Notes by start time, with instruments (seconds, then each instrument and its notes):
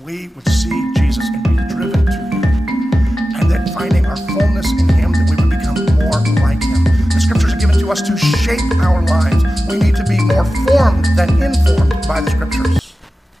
0.46 marimba A3, kick, muted conga
0.71 marimba C4, muted conga, high conga
0.85 shaker
0.96 marimba A3, kick, muted conga
1.09 high conga
1.20 marimba A3, shaker
1.33 muted conga, shaker
1.45 marimba E4, kick, high conga
1.58 marimba G3, muted conga
1.70 high conga, shaker
1.82 marimba G4, muted conga, low conga, shaker
1.94 kick, shaker
2.07 marimba G3, muted conga, high conga, low conga
2.19 high conga, shaker
2.32 marimba D4, low conga, shaker
2.43 marimba A3, kick, muted conga, shaker
2.68 marimba C4, muted conga, high conga, shaker
2.81 shaker
2.92 marimba A3, kick, muted conga, shaker
3.07 high conga
3.17 marimba A3, shaker
3.30 muted conga, shaker
3.42 marimba E4, kick, high conga, shaker
3.54 marimba G3, muted conga, high conga
3.66 low conga, shaker
3.79 marimba G4, muted conga, high conga, shaker
3.91 kick, shaker
4.04 marimba G3, muted conga, high conga
4.16 shaker
4.28 marimba D4, low conga, shaker
4.40 analog synth bass A1, marimba A3, kick, muted conga, shaker
4.64 analog synth bass A1, marimba C4, muted conga, high conga, shaker
4.78 analog synth bass E2, shaker
4.89 marimba A3, kick, muted conga, shaker
5.02 high conga
5.14 marimba A3, shaker
5.27 muted conga, shaker
5.38 marimba E4, kick, high conga, shaker
5.51 marimba G3, muted conga
5.63 analog synth bass A1, high conga, shaker
5.76 marimba G4, muted conga, low conga, shaker
5.88 kick, shaker
6.00 marimba G3, muted conga, high conga, low conga
6.12 analog synth bass A2, high conga, shaker
6.25 marimba D4, low conga, shaker
6.37 marimba A3, kick, muted conga, shaker
6.61 analog synth bass A1, marimba C4, muted conga, high conga, shaker
6.75 analog synth bass E2, shaker
6.86 marimba A3, kick, muted conga, shaker
6.99 high conga
7.11 marimba A3, shaker
7.22 muted conga, shaker
7.35 analog synth bass G1, marimba E4, kick, high conga, shaker
7.48 marimba G3, muted conga, high conga
7.59 analog synth bass D2, low conga, shaker
7.72 marimba G4, muted conga, high conga, shaker
7.97 marimba G3
8.09 high tom
8.22 marimba D4, mid tom
8.33 analog synth bass A1, marimba A3, kick, cross-stick, shaker
8.58 analog synth bass A1, marimba C4, shaker
8.71 analog synth bass E2, cross-stick, shaker
8.83 marimba A3, kick, shaker
9.07 marimba A3, shaker
9.21 shaker
9.32 marimba E4, kick, shaker
9.45 marimba G3
9.57 analog synth bass A1, shaker
9.70 marimba G4, shaker
9.81 kick, shaker
9.94 marimba G3
10.06 analog synth bass A2, shaker
10.19 marimba D4, shaker
10.30 marimba A3, kick, cross-stick, shaker
10.55 analog synth bass A1, marimba C4, shaker
10.68 analog synth bass E2, cross-stick, shaker
10.79 marimba A3, kick, shaker
11.04 marimba A3, shaker
11.17 shaker
11.28 analog synth bass G1, marimba E4, kick, shaker
11.41 marimba G3
11.53 analog synth bass D2, shaker
11.66 marimba G4, shaker
11.78 analog synth bass A1, kick, shaker
11.91 marimba G3, cross-stick
12.02 analog synth bass A1, shaker
12.15 marimba D4, shaker
12.27 analog synth bass A1, marimba A3, kick, cross-stick, shaker
12.51 analog synth bass A1, marimba C4, shaker
12.64 analog synth bass E2, cross-stick, shaker